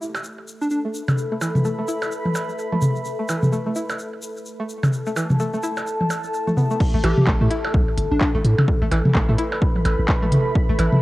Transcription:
Already playing: ambient pad A4
0.01 synth pluck E4, shaker
0.10 ambient pad E5
0.15 percussion blips, shaker
0.24 shaker
0.36 ambient pad B5
0.48 shaker
0.61 digital synth lead D4, shaker
0.70 digital synth lead D4, shaker
0.85 synth pluck A3
0.94 shaker
1.08 mid tom, percussion blips, shaker
1.18 shaker
1.32 synth pluck A3
1.41 synth pluck E3, percussion blips, shaker
1.55 mid tom, high tom, shaker
1.65 synth pluck A3, shaker
1.79 synth pluck A3
1.88 synth pluck E4, shaker
2.02 percussion blips, shaker
2.12 shaker
2.25 high tom
2.35 percussion blips, shaker
2.49 shaker
2.59 shaker
2.72 synth pluck A3, high tom
2.82 mid tom, shaker
2.96 shaker
3.05 shaker
3.19 synth pluck A3
3.29 synth pluck E3, percussion blips, shaker
3.43 mid tom, high tom, shaker
3.52 synth pluck A3, shaker
3.66 synth pluck A3
3.75 synth pluck E4, shaker
3.89 percussion blips, shaker
3.99 shaker
4.13 ambient pad A5
4.22 shaker
4.37 shaker
4.46 shaker
4.60 synth pluck A3
4.69 shaker
4.83 mid tom, percussion blips, shaker
4.93 shaker
5.06 synth pluck A3, shaker
5.16 synth pluck E3, percussion blips, shaker
5.30 mid tom, high tom, shaker
5.40 synth pluck A3, shaker
5.53 synth pluck A3, shaker
5.63 synth pluck E4, shaker
5.77 percussion blips, shaker
5.87 shaker
6.00 high tom
6.10 percussion blips, shaker
6.23 shaker
6.34 shaker
6.47 synth pluck A3, high tom, shaker
6.57 synth pluck B3, mid tom, shaker
6.71 synth pluck A3, shaker
6.80 kick, crash
6.94 sub bass A1, synth pluck A3
7.04 sub bass A1, synth pluck E3, digital synth lead G4, closed hi-hat, percussion blips
7.18 mid tom, high tom
7.27 sub bass A1, synth pluck A3, kick, clap
7.41 sub bass A2, synth pluck A3
7.51 synth pluck E4, closed hi-hat
7.65 percussion blips
7.74 sub bass C2, kick
7.98 sub bass G1, closed hi-hat
8.06 ambient pad B5
8.11 sub bass A1, digital synth lead D4
8.21 digital synth lead D4, kick, clap
8.35 sub bass A1, synth pluck A3
8.45 sub bass A2, closed hi-hat
8.58 mid tom, percussion blips
8.68 kick
8.82 sub bass A1, synth pluck A3
8.91 sub bass A1, synth pluck E3, closed hi-hat, percussion blips
9.05 mid tom, high tom
9.15 sub bass A1, synth pluck A3, kick, clap
9.29 sub bass A2, synth pluck A3
9.38 synth pluck E4, closed hi-hat
9.52 percussion blips
9.62 kick
9.76 high tom
9.85 sub bass A1, closed hi-hat, percussion blips
9.99 sub bass A1
10.09 kick, clap
10.22 synth pluck A3, high tom
10.32 closed hi-hat, mid tom
10.55 kick
10.69 sub bass A1, synth pluck A3
10.79 sub bass A1, synth pluck E3, closed hi-hat, percussion blips
10.93 mid tom, high tom

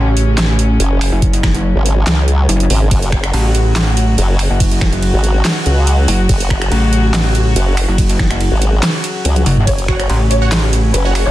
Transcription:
Already playing: wobble bass A1, string section C#3 F#3 C#4
0.17 closed hi-hat
0.38 snare, clap, closed hi-hat
0.59 closed hi-hat
0.80 wobble bass F#1, closed hi-hat
1.01 finger snap, open hi-hat
1.12 wobble bass F#1
1.22 kick, closed hi-hat
1.33 closed hi-hat
1.43 finger snap, kick, snare
1.54 wobble bass F#1, closed hi-hat
1.76 wobble bass G#1
1.86 closed hi-hat
2.07 wobble bass C#2, snare, clap, closed hi-hat
2.28 closed hi-hat
2.49 wobble bass F#1, closed hi-hat
2.60 closed hi-hat
2.70 wobble bass G#1, open hi-hat
2.91 wobble bass F#1, string section F#4, kick, closed hi-hat, ride
3.02 closed hi-hat
3.12 finger snap, kick
3.24 finger snap, closed hi-hat
3.33 wobble bass A1, ride
3.55 closed hi-hat
3.76 snare, clap, closed hi-hat, ride
3.97 closed hi-hat
4.18 wobble bass F#1, closed hi-hat, ride
4.39 finger snap, open hi-hat
4.50 wobble bass F#1
4.60 kick, closed hi-hat, ride
4.71 closed hi-hat
4.81 finger snap, kick, snare
4.93 wobble bass F#1, closed hi-hat
5.03 ride
5.14 wobble bass G#1
5.24 closed hi-hat
5.45 snare, clap, closed hi-hat, ride
5.66 wobble bass C#2, closed hi-hat
5.87 closed hi-hat, ride
6.08 wobble bass F#1, open hi-hat
6.29 wobble bass F#1, kick, closed hi-hat, ride
6.40 closed hi-hat
6.50 finger snap, kick
6.62 finger snap, closed hi-hat
6.72 wobble bass A1, ride
6.93 closed hi-hat
7.14 snare, clap, closed hi-hat, ride
7.35 closed hi-hat
7.56 wobble bass F#1, closed hi-hat, ride
7.77 finger snap, open hi-hat
7.88 wobble bass F#1
7.98 kick, closed hi-hat, ride
8.09 closed hi-hat
8.19 finger snap, kick, snare
8.31 wobble bass F#1, finger snap, closed hi-hat
8.41 ride
8.52 wobble bass G#1
8.62 closed hi-hat
8.83 snare, clap, closed hi-hat, ride
9.04 closed hi-hat
9.25 wobble bass C#2, closed hi-hat, ride
9.36 closed hi-hat, high tom
9.46 wobble bass F#1, open hi-hat, mid tom
9.57 mid tom
9.67 wobble bass F#1, string section C#4, violin section C#5, kick, closed hi-hat, ride
9.78 closed hi-hat
9.88 supersaw synth F#4 C#5 F#5, finger snap, kick
10.00 violin section C#5, finger snap, closed hi-hat
10.09 wobble bass A1, ride
10.31 violin section C#5, closed hi-hat
10.42 supersaw synth F#4 C#5 F#5
10.52 snare, clap, closed hi-hat, ride
10.73 closed hi-hat
10.94 wobble bass F#1, violin section B4, closed hi-hat, ride
11.05 supersaw synth F#4 C#5 F#5
11.15 supersaw synth F#4 C#5 F#5, finger snap, open hi-hat
11.26 wobble bass F#1, violin section C#5

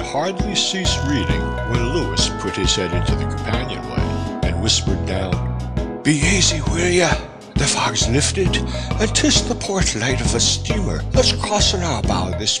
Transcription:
0.25 closed hi-hat
0.40 clean electric guitar G#3 B3 D#4 G#4, kick, closed hi-hat
0.69 closed hi-hat
0.85 fingered electric bass E1, clav E2, melodica B4, kick, closed hi-hat, cowbell, vibraslap
1.29 fingered electric bass B1, clav B2, clean electric guitar G#3 B3 E4 G#4, kick, closed hi-hat
1.58 cowbell
1.74 fingered electric bass G#1, clav G#2, kick, cross-stick, closed hi-hat
2.02 closed hi-hat
2.18 clean electric guitar G#3 B3 E4 G#4, melodica A4, kick, cross-stick, closed hi-hat, cowbell
2.47 closed hi-hat
2.64 kick, closed hi-hat
2.92 fingered electric bass G#1, clav G#2, cowbell
3.08 fingered electric bass F#1, clav F#2, clean electric guitar G#3 B3 D#4 G#4, melodica G#4, kick, closed hi-hat
3.37 closed hi-hat
3.53 fingered electric bass G#1, clav G#2, melodica F#4, kick, cross-stick, closed hi-hat, cowbell
3.83 closed hi-hat
3.97 fingered electric bass F#1, clav F#2, clean electric guitar G#3 B3 D#4 G#4, melodica E4, kick, open hi-hat
4.26 clean electric guitar G#3 B3 D#4 G#4, closed hi-hat
4.43 fingered electric bass E1, clav E2, kick, closed hi-hat, cowbell
4.87 fingered electric bass E1, clav E2, clean electric guitar G#3 B3 E4 G#4, kick, closed hi-hat
5.16 cowbell
5.32 fingered electric bass B1, clav B2, kick, cross-stick, closed hi-hat
5.60 closed hi-hat
5.77 clean electric guitar G#3 B3 E4 G#4, kick, closed hi-hat, cowbell
6.06 closed hi-hat
6.22 fingered electric bass G#1, clav G#2, kick, closed hi-hat
6.51 cowbell
6.66 fingered electric bass F#1, clav F#2, clean electric guitar G#3 B3 D#4 G#4, kick, closed hi-hat
6.96 closed hi-hat
7.12 kick, cross-stick, closed hi-hat, cowbell
7.41 closed hi-hat
7.56 clean electric guitar G#3 B3 D#4 G#4, kick, open hi-hat
7.85 clean electric guitar G#3 B3 D#4 G#4, closed hi-hat
8.01 fingered electric bass E1, clav E2, kick, closed hi-hat, cowbell
8.46 fingered electric bass B1, clav B2, clean electric guitar G#3 B3 E4 G#4, kick, closed hi-hat
8.74 cowbell
8.91 fingered electric bass G#1, clav G#2, kick, cross-stick, closed hi-hat
9.19 closed hi-hat
9.36 clean electric guitar G#3 B3 E4 G#4, kick, cross-stick, closed hi-hat, cowbell
9.64 closed hi-hat
9.81 kick, closed hi-hat
10.09 fingered electric bass G#1, clav G#2, cowbell
10.24 fingered electric bass F#1, clav F#2, clean electric guitar G#3 B3 D#4 G#4, kick, closed hi-hat
10.54 closed hi-hat
10.70 fingered electric bass G#1, clav G#2, kick, cross-stick, closed hi-hat, cowbell
10.99 closed hi-hat
11.14 fingered electric bass F#1, clav F#2, clean electric guitar G#3 B3 D#4 G#4, kick, open hi-hat
11.43 clean electric guitar G#3 B3 D#4 G#4, closed hi-hat
11.59 fingered electric bass E1, clav E2, kick, closed hi-hat, cowbell
12.04 fingered electric bass E1, clav E2, clean electric guitar G#3 B3 E4 G#4, kick, closed hi-hat
12.33 cowbell

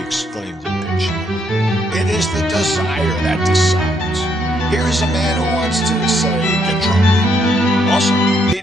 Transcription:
Already playing: cello B2, viola D#4, violin F#4 B5
0.65 cello G2, viola G4, violin G4 G5
0.86 cello F#2, violin F#4 F#5, viola F#4
1.06 cello E2, viola E4, violin E4 E5
1.27 cello G2, viola G4, violin G4 G5
1.48 cello A2, violin A4 A5, viola A4
1.68 cello G2, violin G4 G5, viola G4
1.90 cello F#2, violin F#4 F#5, viola F#4
2.11 cello E2, violin E4 E5, viola E4
2.33 cello D#2, violin D#4 D#5, viola D#4
2.52 cello G2, violin G4 G5, viola G4
2.74 cello F#2, violin F#4 F#5, viola F#4
2.95 cello E2, violin E4 E5, viola E4
3.16 cello D#2, violin D#4 D#5, viola D#4
3.37 cello F#2, violin F#4 F#5, viola F#4
3.78 cello D#2, violin D#4 D#5, viola D#4
3.99 cello D#2, viola F#3, violin F#4 A5
4.20 violin G5
4.39 viola B3, violin F#5
4.59 violin A5
4.80 viola B3, violin D#4 B5
5.01 violin A5
5.21 violin F#4 G5
5.42 violin F#5
5.61 cello E2, viola A3, violin E5
5.81 violin A5
6.02 violin G5
6.22 violin F#5
6.42 viola G3, violin G4 E5
6.62 violin G5
6.83 cello F#2, viola A3, violin F#4 B5
7.03 violin A5
7.23 cello G2, viola B3, violin E4 G5
7.44 violin A5
7.64 violin G4 B5
7.86 violin A5
8.05 viola B3, violin B5
8.27 violin C6
8.46 cello E2, violin G4 D6

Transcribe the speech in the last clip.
exclaimed impatiently. It is the desire that decides. Here is a man who wants to, say, get drunk. Also, he